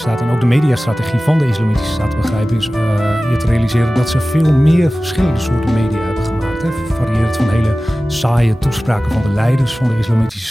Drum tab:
HH |-------|xxxxxxx|xxxxxxx|xxxxxxx|
SD |-------|--o----|-oo----|--o----|
BD |-------|o------|o------|o------|

HH |xxxxxxx|xxxxxxx|
SD |--o---o|--o--o-|
BD |o---o-o|o------|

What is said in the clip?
Staat en ook de mediastrategie van de Islamitische Staat te begrijpen, is eh, je te realiseren dat ze veel meer verschillende soorten media hebben gemaakt. Hè. Varieert van hele saaie toespraken van de leiders van de Islamitische